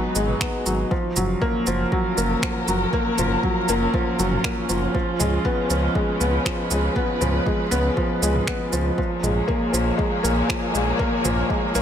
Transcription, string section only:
0.00 0.91 G#3 medium
0.00 1.82 D#4 medium
0.00 0.91 F#4 medium
0.00 0.92 B4 medium
1.24 9.83 C#4 medium
1.45 10.45 F4 medium
1.75 4.94 A#4 medium
4.95 8.98 C#3 medium
5.53 8.98 B4 medium
8.97 11.81 A#2 medium
9.09 11.81 G#4 medium
9.23 11.81 A#3 medium
9.32 11.81 C#5 medium

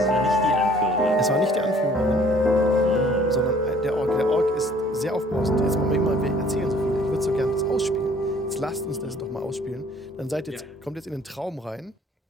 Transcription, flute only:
0.08 0.55 A5 medium
0.53 0.76 G5 medium
0.75 0.99 F#5 medium
0.97 1.47 D#5 medium
1.46 1.93 D5 medium
1.94 2.97 C5 medium
2.96 3.51 B4 medium
3.49 5.30 A4 medium
5.31 9.70 G4 medium

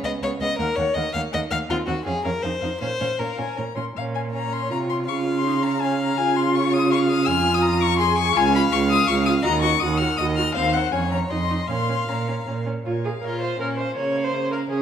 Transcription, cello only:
0.04 0.12 C#2 medium
0.22 0.30 C#2 medium
0.40 0.48 C#2 medium
0.59 0.66 D#2 medium
0.77 0.85 D#2 medium
0.96 1.03 D#2 medium
1.15 1.22 D#2 medium
1.34 1.41 D#2 medium
1.51 1.59 D#2 medium
1.70 1.77 D#2 medium
1.88 1.96 D#2 medium
2.06 2.14 F2 medium
2.25 2.33 F2 medium
2.44 2.51 F2 medium
2.62 2.70 F2 soft
2.81 2.89 A#2 medium
3.01 3.08 A#2 medium
3.19 3.27 A#2 medium
3.39 3.46 A#2 soft
3.58 3.65 A#2 medium
3.76 3.84 A#2 soft
3.96 4.72 A#2 soft
4.70 5.09 C3 soft
5.08 6.18 C#3 medium
6.19 7.28 C#3 medium
7.27 8.36 F2 medium
8.36 8.68 C#2 medium
8.72 9.04 C#2 medium
9.09 9.41 C#2 medium
9.45 9.78 D#2 medium
9.83 10.15 D#2 medium
10.19 10.52 D#2 medium
10.56 10.89 D#2 medium
10.93 11.26 F2 medium
11.31 11.65 F2 medium
11.69 12.03 A#2 medium
12.09 12.42 A#2 medium
12.48 12.81 A#2 medium
12.86 13.19 A#2 soft
13.23 13.55 A#2 soft
13.60 13.92 A#2 soft
13.97 14.29 C#3 soft
14.33 14.65 C#3 soft
14.70 14.81 C#3 soft

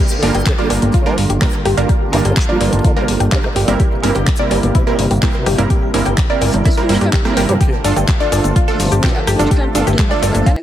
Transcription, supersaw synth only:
0.23 0.30 G3 medium
0.23 0.30 A#3 medium
0.23 0.30 D4 medium
0.23 0.30 F4 medium
0.23 0.30 A#4 loud
0.58 1.03 G3 medium
0.58 1.03 A#3 medium
0.58 1.03 D4 medium
0.58 1.03 F4 medium
0.58 1.03 A#4 medium
1.06 1.13 G3 medium
1.06 1.13 A#3 medium
1.06 1.13 D4 medium
1.06 1.13 F4 medium
1.06 1.13 A#4 loud
1.42 1.49 G3 loud
1.42 1.49 A#3 medium
1.42 1.49 D4 medium
1.42 1.49 F4 medium
1.42 1.49 A#4 loud
1.77 2.10 G3 medium
1.77 2.10 A#3 medium
1.77 2.10 D4 medium
1.77 2.10 F4 medium
1.77 2.10 A#4 medium
2.13 2.20 G3 medium
2.13 2.20 A#3 medium
2.13 2.20 D4 medium
2.13 2.20 F4 medium
2.13 2.20 A#4 loud
2.49 2.94 G3 medium
2.49 2.94 A#3 medium
2.49 2.94 D4 medium
2.49 2.94 F4 medium
2.49 2.94 A#4 medium
2.96 3.04 G3 medium
2.96 3.04 A#3 medium
2.96 3.04 D4 medium
2.96 3.04 F4 medium
2.96 3.04 A#4 medium
3.32 3.39 G3 loud
3.32 3.39 A#3 medium
3.32 3.39 D4 medium
3.32 3.39 F4 medium
3.32 3.39 A#4 loud
3.68 4.01 G3 medium
3.68 4.01 A#3 medium
3.68 4.01 C4 medium
3.68 4.01 E4 medium
3.68 4.01 A#4 medium
4.03 4.11 G3 medium
4.03 4.11 A#3 medium
4.03 4.11 C4 medium
4.03 4.11 E4 medium
4.03 4.11 A#4 loud
4.39 4.84 G3 medium
4.39 4.84 A#3 medium
4.39 4.84 C4 medium
4.39 4.84 E4 medium
4.39 4.84 A#4 medium
4.87 4.94 G3 medium
4.87 4.94 A#3 medium
4.87 4.94 C4 medium
4.87 4.94 E4 medium
4.87 4.94 A#4 loud
5.23 5.30 G3 loud
5.23 5.30 A#3 medium
5.23 5.30 C4 medium
5.23 5.30 E4 medium
5.23 5.30 A#4 loud
5.58 5.91 G3 medium
5.58 5.91 A#3 medium
5.58 5.91 C4 medium
5.58 5.91 E4 medium
5.58 5.91 A#4 medium
5.94 6.01 G3 medium
5.94 6.01 A#3 medium
5.94 6.01 C4 medium
5.94 6.01 E4 medium
5.94 6.01 A#4 loud
6.30 6.75 G3 medium
6.30 6.75 A#3 medium
6.30 6.75 C4 medium
6.30 6.75 E4 medium
6.30 6.75 A#4 medium
6.77 6.84 G3 medium
6.77 6.84 A#3 medium
6.77 6.84 C4 medium
6.77 6.84 E4 medium
6.77 6.84 A#4 medium
6.89 6.96 G3 medium
6.89 6.96 A#3 medium
6.89 6.96 C4 medium
6.89 6.96 E4 medium
6.89 6.96 A#4 medium
7.25 7.32 G3 medium
7.25 7.32 A#3 medium
7.25 7.32 C4 medium
7.25 7.32 E4 medium
7.25 7.32 A#4 loud
7.37 7.44 G3 loud
7.37 7.44 A#3 medium
7.37 7.44 C4 medium
7.37 7.44 E4 medium
7.37 7.44 A#4 loud
7.84 7.92 D4 medium
7.84 7.92 F4 medium
7.84 7.92 A4 loud
8.20 8.65 D4 medium
8.20 8.65 F4 medium
8.20 8.65 A4 medium
8.68 8.75 D4 medium
8.68 8.75 F4 medium
8.68 8.75 A4 medium
9.03 9.11 D4 loud
9.03 9.11 F4 medium
9.03 9.11 A4 loud
9.39 9.72 D4 medium
9.39 9.72 F4 medium
9.39 9.72 A4 medium
9.75 9.82 D4 medium
9.75 9.82 F4 medium
9.75 9.82 A4 loud
10.11 10.55 D4 medium
10.11 10.55 F4 medium
10.11 10.56 A4 medium

